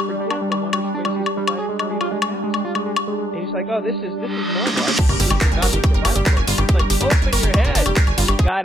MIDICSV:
0, 0, Header, 1, 8, 480
1, 0, Start_track
1, 0, Tempo, 425532
1, 1783, Time_signature, 4, 2, 24, 8
1, 9569, End_track
2, 0, Start_track
2, 0, Title_t, "Synth arpeggio sound"
2, 0, Program_c, 0, 84
2, 5624, Note_on_c, 0, 67, 82
2, 5671, Note_off_c, 0, 67, 0
2, 5744, Note_on_c, 0, 70, 78
2, 5814, Note_off_c, 0, 70, 0
2, 5864, Note_on_c, 0, 67, 77
2, 5910, Note_off_c, 0, 67, 0
2, 5984, Note_on_c, 0, 67, 78
2, 6012, Note_off_c, 0, 67, 0
2, 6104, Note_on_c, 0, 70, 105
2, 6150, Note_off_c, 0, 70, 0
2, 6224, Note_on_c, 0, 80, 73
2, 6294, Note_off_c, 0, 80, 0
2, 6344, Note_on_c, 0, 70, 109
2, 6414, Note_off_c, 0, 70, 0
2, 6464, Note_on_c, 0, 67, 81
2, 6511, Note_off_c, 0, 67, 0
2, 6584, Note_on_c, 0, 79, 87
2, 6630, Note_off_c, 0, 79, 0
2, 6704, Note_on_c, 0, 70, 82
2, 6774, Note_off_c, 0, 70, 0
2, 6824, Note_on_c, 0, 67, 78
2, 6871, Note_off_c, 0, 67, 0
2, 6944, Note_on_c, 0, 67, 78
2, 6972, Note_off_c, 0, 67, 0
2, 7064, Note_on_c, 0, 70, 103
2, 7110, Note_off_c, 0, 70, 0
2, 7184, Note_on_c, 0, 80, 82
2, 7254, Note_off_c, 0, 80, 0
2, 7304, Note_on_c, 0, 65, 98
2, 7350, Note_off_c, 0, 65, 0
2, 7424, Note_on_c, 0, 67, 73
2, 7471, Note_off_c, 0, 67, 0
2, 7544, Note_on_c, 0, 67, 85
2, 7591, Note_off_c, 0, 67, 0
2, 7664, Note_on_c, 0, 70, 78
2, 7734, Note_off_c, 0, 70, 0
2, 7784, Note_on_c, 0, 67, 80
2, 7830, Note_off_c, 0, 67, 0
2, 7904, Note_on_c, 0, 67, 76
2, 7932, Note_off_c, 0, 67, 0
2, 8024, Note_on_c, 0, 70, 109
2, 8070, Note_off_c, 0, 70, 0
2, 8144, Note_on_c, 0, 80, 75
2, 8214, Note_off_c, 0, 80, 0
2, 8264, Note_on_c, 0, 70, 105
2, 8334, Note_off_c, 0, 70, 0
2, 8384, Note_on_c, 0, 67, 83
2, 8431, Note_off_c, 0, 67, 0
2, 8504, Note_on_c, 0, 79, 88
2, 8551, Note_off_c, 0, 79, 0
2, 8624, Note_on_c, 0, 70, 77
2, 8694, Note_off_c, 0, 70, 0
2, 8744, Note_on_c, 0, 67, 79
2, 8791, Note_off_c, 0, 67, 0
2, 8864, Note_on_c, 0, 67, 78
2, 8892, Note_off_c, 0, 67, 0
2, 8984, Note_on_c, 0, 70, 98
2, 9031, Note_off_c, 0, 70, 0
2, 9104, Note_on_c, 0, 80, 79
2, 9174, Note_off_c, 0, 80, 0
2, 9224, Note_on_c, 0, 65, 106
2, 9271, Note_off_c, 0, 65, 0
2, 9344, Note_on_c, 0, 67, 77
2, 9391, Note_off_c, 0, 67, 0
2, 9464, Note_on_c, 0, 68, 79
2, 9511, Note_off_c, 0, 68, 0
2, 9569, End_track
3, 0, Start_track
3, 0, Title_t, "Synth texture"
3, 0, Program_c, 1, 99
3, 0, Note_on_c, 1, 55, 79
3, 0, Note_on_c, 1, 62, 80
3, 5610, Note_off_c, 1, 55, 0
3, 5610, Note_off_c, 1, 62, 0
3, 5624, Note_on_c, 1, 55, 85
3, 5624, Note_on_c, 1, 62, 82
3, 9569, Note_off_c, 1, 55, 0
3, 9569, Note_off_c, 1, 62, 0
3, 9569, End_track
4, 0, Start_track
4, 0, Title_t, "Analog synth lead"
4, 0, Program_c, 2, 81
4, 104, Note_on_c, 2, 55, 63
4, 179, Note_off_c, 2, 55, 0
4, 224, Note_on_c, 2, 55, 64
4, 299, Note_off_c, 2, 55, 0
4, 344, Note_on_c, 2, 62, 95
4, 419, Note_off_c, 2, 62, 0
4, 464, Note_on_c, 2, 55, 64
4, 539, Note_off_c, 2, 55, 0
4, 584, Note_on_c, 2, 55, 62
4, 659, Note_off_c, 2, 55, 0
4, 824, Note_on_c, 2, 55, 65
4, 899, Note_off_c, 2, 55, 0
4, 945, Note_on_c, 2, 55, 62
4, 1020, Note_off_c, 2, 55, 0
4, 1064, Note_on_c, 2, 62, 91
4, 1139, Note_off_c, 2, 62, 0
4, 1185, Note_on_c, 2, 55, 62
4, 1260, Note_off_c, 2, 55, 0
4, 1305, Note_on_c, 2, 55, 67
4, 1379, Note_off_c, 2, 55, 0
4, 1544, Note_on_c, 2, 55, 67
4, 1619, Note_off_c, 2, 55, 0
4, 1664, Note_on_c, 2, 55, 62
4, 1739, Note_off_c, 2, 55, 0
4, 1784, Note_on_c, 2, 68, 96
4, 1859, Note_off_c, 2, 68, 0
4, 1905, Note_on_c, 2, 56, 60
4, 1979, Note_off_c, 2, 56, 0
4, 2024, Note_on_c, 2, 56, 61
4, 2099, Note_off_c, 2, 56, 0
4, 2144, Note_on_c, 2, 56, 66
4, 2219, Note_off_c, 2, 56, 0
4, 2264, Note_on_c, 2, 65, 93
4, 2339, Note_off_c, 2, 65, 0
4, 2385, Note_on_c, 2, 56, 63
4, 2459, Note_off_c, 2, 56, 0
4, 2504, Note_on_c, 2, 56, 65
4, 2579, Note_off_c, 2, 56, 0
4, 2744, Note_on_c, 2, 56, 65
4, 2819, Note_off_c, 2, 56, 0
4, 2864, Note_on_c, 2, 56, 63
4, 2939, Note_off_c, 2, 56, 0
4, 2984, Note_on_c, 2, 65, 88
4, 3059, Note_off_c, 2, 65, 0
4, 3104, Note_on_c, 2, 56, 61
4, 3179, Note_off_c, 2, 56, 0
4, 3224, Note_on_c, 2, 56, 65
4, 3299, Note_off_c, 2, 56, 0
4, 3465, Note_on_c, 2, 56, 68
4, 3539, Note_off_c, 2, 56, 0
4, 3584, Note_on_c, 2, 56, 65
4, 3659, Note_off_c, 2, 56, 0
4, 5624, Note_on_c, 2, 62, 100
4, 5699, Note_off_c, 2, 62, 0
4, 5745, Note_on_c, 2, 55, 61
4, 5819, Note_off_c, 2, 55, 0
4, 5864, Note_on_c, 2, 55, 63
4, 5939, Note_off_c, 2, 55, 0
4, 5984, Note_on_c, 2, 55, 64
4, 6059, Note_off_c, 2, 55, 0
4, 6104, Note_on_c, 2, 58, 99
4, 6179, Note_off_c, 2, 58, 0
4, 6224, Note_on_c, 2, 55, 66
4, 6299, Note_off_c, 2, 55, 0
4, 6344, Note_on_c, 2, 55, 63
4, 6419, Note_off_c, 2, 55, 0
4, 6584, Note_on_c, 2, 55, 67
4, 6659, Note_off_c, 2, 55, 0
4, 6704, Note_on_c, 2, 55, 64
4, 6779, Note_off_c, 2, 55, 0
4, 6824, Note_on_c, 2, 58, 94
4, 6899, Note_off_c, 2, 58, 0
4, 6944, Note_on_c, 2, 55, 67
4, 7019, Note_off_c, 2, 55, 0
4, 7064, Note_on_c, 2, 55, 68
4, 7139, Note_off_c, 2, 55, 0
4, 7304, Note_on_c, 2, 55, 65
4, 7379, Note_off_c, 2, 55, 0
4, 7424, Note_on_c, 2, 55, 69
4, 7499, Note_off_c, 2, 55, 0
4, 7543, Note_on_c, 2, 67, 102
4, 7619, Note_off_c, 2, 67, 0
4, 7663, Note_on_c, 2, 55, 63
4, 7739, Note_off_c, 2, 55, 0
4, 7783, Note_on_c, 2, 55, 64
4, 7859, Note_off_c, 2, 55, 0
4, 7904, Note_on_c, 2, 55, 69
4, 7979, Note_off_c, 2, 55, 0
4, 8024, Note_on_c, 2, 62, 98
4, 8099, Note_off_c, 2, 62, 0
4, 8144, Note_on_c, 2, 55, 63
4, 8219, Note_off_c, 2, 55, 0
4, 8264, Note_on_c, 2, 55, 64
4, 8339, Note_off_c, 2, 55, 0
4, 8504, Note_on_c, 2, 55, 70
4, 8579, Note_off_c, 2, 55, 0
4, 8624, Note_on_c, 2, 55, 67
4, 8699, Note_off_c, 2, 55, 0
4, 8744, Note_on_c, 2, 62, 92
4, 8819, Note_off_c, 2, 62, 0
4, 8865, Note_on_c, 2, 55, 62
4, 8940, Note_off_c, 2, 55, 0
4, 8985, Note_on_c, 2, 55, 65
4, 9060, Note_off_c, 2, 55, 0
4, 9224, Note_on_c, 2, 55, 68
4, 9299, Note_off_c, 2, 55, 0
4, 9344, Note_on_c, 2, 55, 67
4, 9419, Note_off_c, 2, 55, 0
4, 9464, Note_on_c, 2, 68, 97
4, 9539, Note_off_c, 2, 68, 0
4, 9569, End_track
5, 0, Start_track
5, 0, Title_t, "Analog synth bass"
5, 0, Program_c, 3, 38
5, 5744, Note_on_c, 3, 31, 89
5, 5817, Note_off_c, 3, 31, 0
5, 5864, Note_on_c, 3, 31, 98
5, 5937, Note_off_c, 3, 31, 0
5, 5984, Note_on_c, 3, 31, 96
5, 6057, Note_off_c, 3, 31, 0
5, 6224, Note_on_c, 3, 31, 86
5, 6297, Note_off_c, 3, 31, 0
5, 6344, Note_on_c, 3, 31, 92
5, 6417, Note_off_c, 3, 31, 0
5, 6464, Note_on_c, 3, 31, 91
5, 6537, Note_off_c, 3, 31, 0
5, 6704, Note_on_c, 3, 31, 88
5, 6777, Note_off_c, 3, 31, 0
5, 6824, Note_on_c, 3, 31, 97
5, 6897, Note_off_c, 3, 31, 0
5, 6944, Note_on_c, 3, 31, 89
5, 7017, Note_off_c, 3, 31, 0
5, 7184, Note_on_c, 3, 31, 89
5, 7257, Note_off_c, 3, 31, 0
5, 7304, Note_on_c, 3, 31, 101
5, 7377, Note_off_c, 3, 31, 0
5, 7424, Note_on_c, 3, 31, 92
5, 7497, Note_off_c, 3, 31, 0
5, 7664, Note_on_c, 3, 31, 88
5, 7737, Note_off_c, 3, 31, 0
5, 7784, Note_on_c, 3, 31, 94
5, 7857, Note_off_c, 3, 31, 0
5, 7903, Note_on_c, 3, 31, 96
5, 7977, Note_off_c, 3, 31, 0
5, 8143, Note_on_c, 3, 31, 84
5, 8217, Note_off_c, 3, 31, 0
5, 8264, Note_on_c, 3, 31, 97
5, 8337, Note_off_c, 3, 31, 0
5, 8384, Note_on_c, 3, 31, 91
5, 8457, Note_off_c, 3, 31, 0
5, 8623, Note_on_c, 3, 29, 88
5, 8697, Note_off_c, 3, 29, 0
5, 8743, Note_on_c, 3, 31, 98
5, 8817, Note_off_c, 3, 31, 0
5, 8864, Note_on_c, 3, 29, 90
5, 8937, Note_off_c, 3, 29, 0
5, 9104, Note_on_c, 3, 31, 88
5, 9177, Note_off_c, 3, 31, 0
5, 9224, Note_on_c, 3, 31, 104
5, 9297, Note_off_c, 3, 31, 0
5, 9344, Note_on_c, 3, 31, 95
5, 9417, Note_off_c, 3, 31, 0
5, 9569, End_track
6, 0, Start_track
6, 0, Title_t, "Impact"
6, 0, Program_c, 4, 103
6, 5624, Note_on_c, 4, 60, 80
6, 7544, Note_off_c, 4, 60, 0
6, 9569, End_track
7, 0, Start_track
7, 0, Title_t, "Reverse cymbal"
7, 0, Program_c, 5, 119
7, 4664, Note_on_c, 5, 60, 73
7, 5624, Note_off_c, 5, 60, 0
7, 9569, End_track
8, 0, Start_track
8, 0, Title_t, "Drums"
8, 344, Note_on_c, 9, 76, 39
8, 457, Note_off_c, 9, 76, 0
8, 584, Note_on_c, 9, 76, 42
8, 696, Note_off_c, 9, 76, 0
8, 824, Note_on_c, 9, 76, 81
8, 936, Note_off_c, 9, 76, 0
8, 1184, Note_on_c, 9, 76, 41
8, 1297, Note_off_c, 9, 76, 0
8, 1424, Note_on_c, 9, 76, 43
8, 1536, Note_off_c, 9, 76, 0
8, 1664, Note_on_c, 9, 76, 81
8, 1776, Note_off_c, 9, 76, 0
8, 2024, Note_on_c, 9, 76, 41
8, 2136, Note_off_c, 9, 76, 0
8, 2264, Note_on_c, 9, 76, 39
8, 2376, Note_off_c, 9, 76, 0
8, 2503, Note_on_c, 9, 76, 81
8, 2616, Note_off_c, 9, 76, 0
8, 2864, Note_on_c, 9, 76, 41
8, 2976, Note_off_c, 9, 76, 0
8, 3104, Note_on_c, 9, 76, 42
8, 3216, Note_off_c, 9, 76, 0
8, 3344, Note_on_c, 9, 76, 82
8, 3457, Note_off_c, 9, 76, 0
8, 5264, Note_on_c, 9, 38, 51
8, 5377, Note_off_c, 9, 38, 0
8, 5384, Note_on_c, 9, 38, 71
8, 5497, Note_off_c, 9, 38, 0
8, 5504, Note_on_c, 9, 38, 80
8, 5617, Note_off_c, 9, 38, 0
8, 5624, Note_on_c, 9, 36, 118
8, 5624, Note_on_c, 9, 42, 54
8, 5624, Note_on_c, 9, 49, 105
8, 5737, Note_off_c, 9, 36, 0
8, 5737, Note_off_c, 9, 42, 0
8, 5737, Note_off_c, 9, 49, 0
8, 5744, Note_on_c, 9, 42, 28
8, 5744, Note_on_c, 9, 76, 40
8, 5857, Note_off_c, 9, 42, 0
8, 5857, Note_off_c, 9, 76, 0
8, 5864, Note_on_c, 9, 46, 110
8, 5977, Note_off_c, 9, 46, 0
8, 5984, Note_on_c, 9, 42, 60
8, 5984, Note_on_c, 9, 76, 79
8, 6097, Note_off_c, 9, 42, 0
8, 6097, Note_off_c, 9, 76, 0
8, 6104, Note_on_c, 9, 36, 126
8, 6104, Note_on_c, 9, 39, 127
8, 6104, Note_on_c, 9, 42, 57
8, 6216, Note_off_c, 9, 39, 0
8, 6216, Note_off_c, 9, 42, 0
8, 6217, Note_off_c, 9, 36, 0
8, 6224, Note_on_c, 9, 42, 29
8, 6337, Note_off_c, 9, 42, 0
8, 6344, Note_on_c, 9, 46, 107
8, 6344, Note_on_c, 9, 76, 38
8, 6456, Note_off_c, 9, 46, 0
8, 6456, Note_off_c, 9, 76, 0
8, 6464, Note_on_c, 9, 42, 58
8, 6576, Note_off_c, 9, 42, 0
8, 6584, Note_on_c, 9, 36, 124
8, 6584, Note_on_c, 9, 42, 59
8, 6584, Note_on_c, 9, 76, 39
8, 6696, Note_off_c, 9, 42, 0
8, 6696, Note_off_c, 9, 76, 0
8, 6697, Note_off_c, 9, 36, 0
8, 6704, Note_on_c, 9, 42, 27
8, 6817, Note_off_c, 9, 42, 0
8, 6823, Note_on_c, 9, 46, 99
8, 6823, Note_on_c, 9, 76, 75
8, 6936, Note_off_c, 9, 46, 0
8, 6936, Note_off_c, 9, 76, 0
8, 6944, Note_on_c, 9, 42, 57
8, 7057, Note_off_c, 9, 42, 0
8, 7064, Note_on_c, 9, 36, 125
8, 7064, Note_on_c, 9, 39, 126
8, 7064, Note_on_c, 9, 42, 58
8, 7177, Note_off_c, 9, 36, 0
8, 7177, Note_off_c, 9, 39, 0
8, 7177, Note_off_c, 9, 42, 0
8, 7184, Note_on_c, 9, 42, 29
8, 7184, Note_on_c, 9, 76, 40
8, 7296, Note_off_c, 9, 42, 0
8, 7296, Note_off_c, 9, 76, 0
8, 7303, Note_on_c, 9, 46, 104
8, 7416, Note_off_c, 9, 46, 0
8, 7424, Note_on_c, 9, 42, 54
8, 7424, Note_on_c, 9, 76, 40
8, 7537, Note_off_c, 9, 42, 0
8, 7537, Note_off_c, 9, 76, 0
8, 7543, Note_on_c, 9, 42, 54
8, 7544, Note_on_c, 9, 36, 127
8, 7656, Note_off_c, 9, 42, 0
8, 7657, Note_off_c, 9, 36, 0
8, 7664, Note_on_c, 9, 42, 27
8, 7664, Note_on_c, 9, 76, 75
8, 7777, Note_off_c, 9, 42, 0
8, 7777, Note_off_c, 9, 76, 0
8, 7784, Note_on_c, 9, 46, 115
8, 7896, Note_off_c, 9, 46, 0
8, 7904, Note_on_c, 9, 42, 55
8, 8017, Note_off_c, 9, 42, 0
8, 8024, Note_on_c, 9, 36, 126
8, 8024, Note_on_c, 9, 39, 127
8, 8024, Note_on_c, 9, 42, 54
8, 8024, Note_on_c, 9, 76, 38
8, 8136, Note_off_c, 9, 39, 0
8, 8136, Note_off_c, 9, 42, 0
8, 8136, Note_off_c, 9, 76, 0
8, 8137, Note_off_c, 9, 36, 0
8, 8144, Note_on_c, 9, 42, 28
8, 8257, Note_off_c, 9, 42, 0
8, 8264, Note_on_c, 9, 46, 106
8, 8264, Note_on_c, 9, 76, 38
8, 8377, Note_off_c, 9, 46, 0
8, 8377, Note_off_c, 9, 76, 0
8, 8384, Note_on_c, 9, 42, 59
8, 8497, Note_off_c, 9, 42, 0
8, 8504, Note_on_c, 9, 36, 127
8, 8504, Note_on_c, 9, 42, 56
8, 8504, Note_on_c, 9, 76, 80
8, 8617, Note_off_c, 9, 36, 0
8, 8617, Note_off_c, 9, 42, 0
8, 8617, Note_off_c, 9, 76, 0
8, 8624, Note_on_c, 9, 42, 29
8, 8737, Note_off_c, 9, 42, 0
8, 8744, Note_on_c, 9, 46, 110
8, 8856, Note_off_c, 9, 46, 0
8, 8864, Note_on_c, 9, 42, 54
8, 8864, Note_on_c, 9, 76, 39
8, 8977, Note_off_c, 9, 42, 0
8, 8977, Note_off_c, 9, 76, 0
8, 8984, Note_on_c, 9, 36, 127
8, 8984, Note_on_c, 9, 39, 126
8, 8984, Note_on_c, 9, 42, 55
8, 9097, Note_off_c, 9, 36, 0
8, 9097, Note_off_c, 9, 39, 0
8, 9097, Note_off_c, 9, 42, 0
8, 9104, Note_on_c, 9, 42, 28
8, 9104, Note_on_c, 9, 76, 40
8, 9217, Note_off_c, 9, 42, 0
8, 9217, Note_off_c, 9, 76, 0
8, 9224, Note_on_c, 9, 46, 111
8, 9337, Note_off_c, 9, 46, 0
8, 9344, Note_on_c, 9, 42, 54
8, 9344, Note_on_c, 9, 76, 79
8, 9457, Note_off_c, 9, 42, 0
8, 9457, Note_off_c, 9, 76, 0
8, 9464, Note_on_c, 9, 36, 127
8, 9464, Note_on_c, 9, 42, 51
8, 9569, Note_off_c, 9, 36, 0
8, 9569, Note_off_c, 9, 42, 0
8, 9569, End_track
0, 0, End_of_file